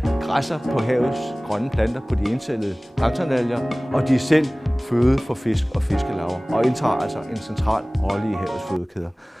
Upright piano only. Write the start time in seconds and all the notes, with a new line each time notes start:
0.03 D#3 A#3 F4 F#4 G#4 C#5
0.64 D#3 A#3 F4 F#4 G#4 C#5
0.99 D#3 A#3 F4 F#4 G#4 C#5
2.97 C#3 C4 F4 D#5
3.55 C#3 C4 F4 D#5
3.91 C#3 C4 F4 D#5
5.91 D#3 C#4 F#4 G#4 F5
6.49 D#3 C#4 F#4 G#4 F5
6.84 D#3 C#4 F#4 G#4 F5
8.13 G#5 F6
8.33 F5 C#6
8.49 C#5 A#5
8.68 C5 G#5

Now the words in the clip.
græsser på havets grønne planter på de encellede planktonalger, og de er selv føde for fisk og fiskelaver, og indtager altså en central rolle i havets fødekæder.